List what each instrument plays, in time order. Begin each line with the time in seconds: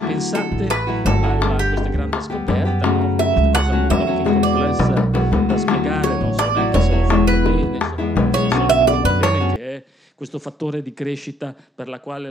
0.00 nylon-string guitar D3 F#3 A3 E4 F#4
0.18 high bongo
0.35 cuban tres A4, high bongo
0.52 upright bass A1
0.70 cuban tres B4, muted nylon-string guitar stroke, high bongo
0.87 nylon-string guitar F#3 A3 E4 F#4, high bongo
1.05 upright bass G1, nylon-string guitar F#3 A3 E4 F#4, cuban tres A4, high bongo, low bongo
1.23 nylon-string guitar F#3 A3 E4 F#4, high bongo
1.41 nylon-string guitar D3 G3 B3 G4, high bongo
1.59 cuban tres G4, high bongo
1.77 high bongo
1.94 upright bass D2
2.12 muted nylon-string guitar stroke, high bongo
2.30 nylon-string guitar G3 B3 G4, high bongo
2.48 upright bass F#2, nylon-string guitar D3 G3 B3 G4, high bongo, low bongo
2.65 nylon-string guitar G3 B3 G4, high bongo
2.82 nylon-string guitar C#3 F#3 A3 C#4 F#4, high bongo
3.02 high bongo
3.19 cuban tres E5, high bongo
3.36 upright bass C#2
3.54 cuban tres F#5, muted nylon-string guitar stroke, high bongo
3.72 nylon-string guitar F#3 A3 C#4 F#4, high bongo
3.89 upright bass E2, nylon-string guitar F#3 A3 C#4 F#4, cuban tres E5, high bongo, low bongo
4.07 nylon-string guitar F#3 A3 C#4 F#4, high bongo
4.25 nylon-string guitar B2 E3 G#3 B3 F#4, high bongo
4.43 cuban tres D5
4.79 upright bass B1, low bongo
4.96 muted nylon-string guitar stroke, low bongo
5.14 nylon-string guitar E3 G#3 B3 F#4, low bongo
5.31 upright bass D2, nylon-string guitar E3 G#3 B3 F#4, low bongo
5.49 nylon-string guitar E3 G#3 B3 F#4, low bongo
5.67 nylon-string guitar D3 F#3 A3 E4 F#4, high bongo
5.86 high bongo
6.03 cuban tres C#5, high bongo
6.21 upright bass A1
6.39 cuban tres D5, muted nylon-string guitar stroke, high bongo
6.56 nylon-string guitar F#3 A3 E4 F#4, high bongo
6.74 upright bass E1, nylon-string guitar F#3 A3 E4 F#4, cuban tres C#5, high bongo, low bongo
6.91 nylon-string guitar F#3 A3 E4 F#4, high bongo
7.08 nylon-string guitar B2 E3 G#3 B3 E4, high bongo
7.27 cuban tres B4, high bongo
7.46 high bongo
7.63 upright bass E2
7.80 muted nylon-string guitar stroke, high bongo
7.98 nylon-string guitar E3 G#3 B3 E4, high bongo
8.16 upright bass B1, nylon-string guitar E3 G#3 B3 E4, high bongo, low bongo
8.33 nylon-string guitar E3 G#3 B3 E4, cuban tres C#5, high bongo
8.51 nylon-string guitar B2 D3 B3 C#4 F#4, high bongo
8.69 cuban tres E5, high bongo
8.87 cuban tres D5, high bongo
9.05 upright bass F#2, cuban tres B4
9.22 cuban tres C#5, muted nylon-string guitar stroke, high bongo
9.40 nylon-string guitar D3 B3 C#4 F#4, high bongo